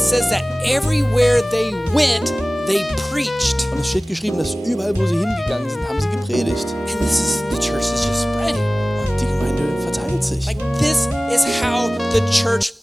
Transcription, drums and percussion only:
0.15 snare, ride
0.32 ride
0.49 snare
0.66 snare
0.83 hi-hat pedal, ride
1.19 ride
1.35 ride
1.86 hi-hat pedal, ride
2.21 ride
2.38 ride
2.89 hi-hat pedal, ride
3.24 ride
3.41 ride
3.58 snare
3.75 snare
3.92 hi-hat pedal, ride
4.27 snare
4.44 ride
4.95 hi-hat pedal, ride
5.30 kick, ride
5.47 snare, ride
5.81 kick
5.99 hi-hat pedal
6.16 snare
6.33 floor tom
6.50 kick, crash
7.02 hi-hat pedal, ride
7.36 ride
7.52 ride
8.04 hi-hat pedal, ride
8.39 ride
8.55 ride
9.06 hi-hat pedal, ride
9.40 ride
9.57 ride
10.08 hi-hat pedal, ride
10.43 ride
10.59 ride
11.11 hi-hat pedal, ride
11.46 snare, ride
11.63 ride
12.14 hi-hat pedal, ride
12.49 ride

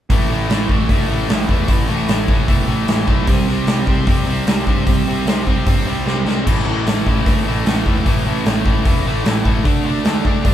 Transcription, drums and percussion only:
0.10 kick, open hi-hat
0.50 snare, open hi-hat
0.69 kick
0.89 kick, open hi-hat
1.29 snare, open hi-hat
1.49 kick
1.68 kick, open hi-hat
2.09 snare, open hi-hat
2.28 kick
2.48 kick, open hi-hat
2.88 snare, open hi-hat
3.08 kick
3.27 kick, open hi-hat
3.67 snare, open hi-hat
3.87 kick
4.07 kick, open hi-hat
4.47 snare, open hi-hat
4.67 kick
4.87 kick, open hi-hat
5.27 snare, open hi-hat
5.47 kick
5.67 kick, open hi-hat
6.07 snare
6.28 snare
6.47 kick, crash
6.87 snare, open hi-hat
7.07 kick
7.26 kick, open hi-hat
7.66 snare, open hi-hat
7.86 kick
8.06 kick, open hi-hat
8.46 snare, open hi-hat
8.66 kick
8.85 kick, open hi-hat
9.25 snare, open hi-hat
9.45 kick
9.65 kick, open hi-hat
10.05 snare, open hi-hat
10.25 kick
10.45 kick, open hi-hat

